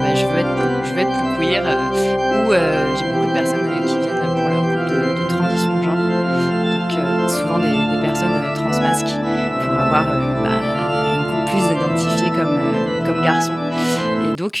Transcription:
pipe organ
Already playing: C2 C3
0.00 G3 G5
0.13 D5
0.27 D4 G4
0.42 F4
0.56 B3 G4
0.68 B4
0.82 C2 C3 C5
0.95 G4
1.09 C4 G5
1.24 E5
1.37 G4
1.50 F4
1.64 C4 G4
1.77 C5
1.90 G3 G4
2.03 C5
2.17 C4 G5
2.31 E5
2.44 G4
2.57 F4
2.71 C4 G4
2.85 C5
2.98 E1 E2 C5
3.12 G4
3.26 C4 G5
3.39 C5
3.53 G4
3.67 F4
3.80 C4 G4
3.94 C5
4.07 E1 E2 G4
4.21 C5
4.35 E3 G5
4.49 C5
4.62 G4
4.76 F4
4.88 C4 G4
5.02 C5
5.15 F1 F2 C5
5.28 F4
5.41 A3 F5
5.55 A5
5.68 F4
5.82 E4
5.94 A3 F4
6.09 C5
6.23 C3 F4
6.37 C5
6.50 A3 F5
6.63 A5
6.77 F4
6.90 E4
7.04 A3 F4
7.18 C5
7.31 D1 D2 D5
7.45 F4
7.58 A3 F5
7.72 A5
7.87 F4
8.00 E4
8.14 A3 F4
8.27 D5
8.41 D1 D2 E5
8.54 E4
8.68 B3 E5
8.81 G#5
8.95 E4
9.09 D4
9.22 B3 E4
9.36 E5
9.49 C1 C2 E5
9.63 E4
9.78 A3 E5
9.91 A5
10.06 E4
10.20 D4
10.34 A3 E4
10.48 E5
10.60 D1 D2 D5
10.74 F4
10.88 A3 F5
11.03 A5
11.17 F4
11.31 E4
11.45 A3 F4
11.60 D5
11.74 E1 E2 C5
11.88 E4
12.03 A3 E5
12.16 A5
12.30 E4
12.44 D4
12.58 A3 E4
12.73 C5
12.86 E1 E2 B4
13.00 E4
13.14 B3 E5
13.29 G#5
13.42 E4
13.56 D4
13.70 B3 E4
13.84 B4
13.97 A1 A2 C5
14.15 E4

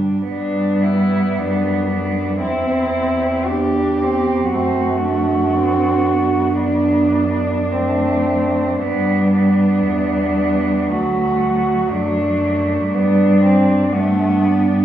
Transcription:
cello
Already playing: G2 G3 D4
0.28 G2 G3 B3 D4
0.83 E4
1.37 F#2 D4
1.90 D4
2.40 E2 C4 E4
3.47 B3 D4 G4
4.03 C4
4.52 F#2 A3 C4 F#4
5.04 D4
5.57 C4
6.11 B3
6.64 D4
7.72 A3 C4
8.78 G2 G3 B3 D4
9.34 B3
9.88 E2 G3
10.91 D2 F#3 A3 F#4
11.44 F#3
11.91 F#2 A3 D4
12.90 G2 G3 D4
12.95 B3
13.43 C4
13.91 A3 B3
13.96 D4
14.45 B3

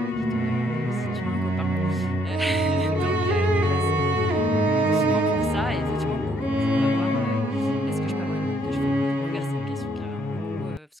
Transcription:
cello
Already playing: A#2 B3 F#4
0.14 D#2 B2 A3
0.33 F#2
0.51 B2
0.67 D#3
0.85 B2 G#3
1.03 F#2
1.19 D#2 F#2 F#3
1.39 F#2
1.57 B2
1.74 D#3
1.93 B2
2.12 F#2
2.29 F#2 D#4 A4
2.48 A2
2.66 C#3
2.81 D#3
2.98 C#3 F#4
3.15 A2
3.30 F#2 G#4
3.48 A2
3.63 C#3 F#4
3.82 D#3
3.99 C#3
4.17 A2
4.31 D#2 G#2 D#4
4.51 G#2
4.67 C3
4.84 D#3
5.02 C3
5.19 G#2
5.35 D#2 G#4
5.55 G#2
5.71 C3
5.88 D#3
6.06 C3
6.23 G#2
6.40 F#2 A2 C#4 C#5
6.57 A2
6.76 C#3
6.94 F#3
7.12 C#3 B3
7.31 A2
7.49 G#2 C#4 G#4
7.68 C3
7.87 D#3 C4
8.07 F#3
8.26 D#3
8.45 C3
8.64 E2 C#3 C#4
8.83 G#2
9.03 C#3
9.21 E3
9.40 C#3
9.59 G#2
9.79 E2 G#2
9.98 G#2
10.18 C#3
10.39 E3
10.58 C#3

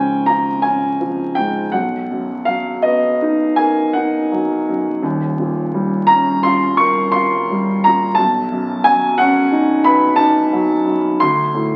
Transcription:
grand piano
Already playing: C#2 G#2 F3 C4 C#4 G5 G#5
0.26 F4 A#5
0.62 C#4 G#5
1.01 F3
1.35 G#2 G5
1.72 B1 F#5
2.11 F#2
2.45 F#3 F5
2.82 B3 D#5
3.22 D#4
3.56 A#4 G#5
3.93 D#4 F#5
4.32 F#3
4.69 F#2
5.02 D#1 D#2
5.39 A#2
5.74 G3
6.07 C#4 A#5
6.43 F4 C6
6.77 A#4 C#6
7.12 F4 C6
7.51 G3
7.84 A#2 A#5
8.15 B1 A5
8.52 F#2
8.84 F#3 G#5
9.18 C#4 F#5
9.52 D#4
9.84 B4 B5
10.16 D#4 A5
10.53 F#3
10.86 F#2
11.20 D2 C6
11.54 A2

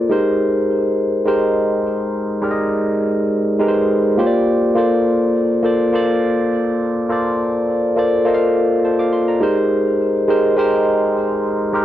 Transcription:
tine electric piano
Already playing: A#3 F4 A4 C5 D5
0.09 G#3 D#4 G4 A#4 C5
1.25 G#3 D#4 G4 A#4 C5
2.42 G#3 D#4 G4 A#4 D5
2.51 D#5
3.59 G#3 D#4 G4 A#4 B4
3.68 C5
4.17 A#3 F4 G4 C5 C#5
4.27 D5
4.75 A#3 F4 A4 C5 D5
5.62 A#3 F4 A4 C5 D5
5.93 A#3 F4 A4 C5 D5
7.09 A#3 F4 A4 C5 D5
7.96 A#3 F4 A4 C5 D5
8.25 A#3 F4 A4 C5 D#5
8.34 F5
8.85 C5 A5
8.99 F5 D6
9.13 C6
9.28 D5 A#5
9.40 G#3 D#4 G4 A#4 C5
10.28 G#3 D#4 G4 A#4 C5
10.56 G#3 D#4 G4 A#4 C5
11.72 G#3 D#4 G4 A#4 C5

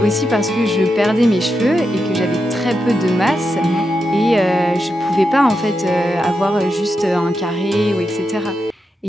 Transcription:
steel-string acoustic guitar
Already playing: A2 A3 E4 A4
0.11 C#4
0.30 E4
0.48 A3
0.66 A4
0.86 C#4
1.04 B2
1.23 B3
1.41 D#4
1.60 G#3
1.78 F#4
1.97 B3
2.15 B2
2.34 B3
2.52 D#4
2.71 G#3
2.90 F#4
3.08 B3
3.27 E3 G#4
3.64 C#4
4.01 G#4
4.38 C#4
4.76 G#4
5.13 C#4
5.50 E3 G#4
5.87 E4
6.24 G#4
6.60 E4
6.98 G#4
7.35 E4
7.72 A2 A4
8.08 E4
8.45 A4

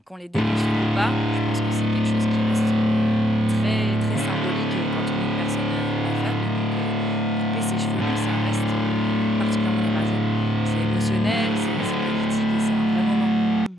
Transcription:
distorted electric guitar
0.35 D2 A2 D3
4.16 D2 A2
4.20 D3
7.98 D2 A2 D3
11.30 A2 D3
11.35 D2
11.77 D2 A2 D3

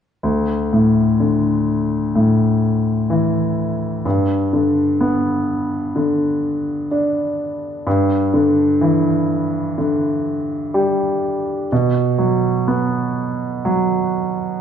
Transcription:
grand piano
0.23 D2
0.73 A2
1.20 D3
2.15 A2
3.10 E3
4.05 G2
4.53 D3
5.01 B3
5.96 D3
6.91 D4
7.87 G2
8.34 D3
8.81 E3
9.78 D3
10.74 G3
11.72 B2
12.18 F#3
12.68 B3
13.65 F#3

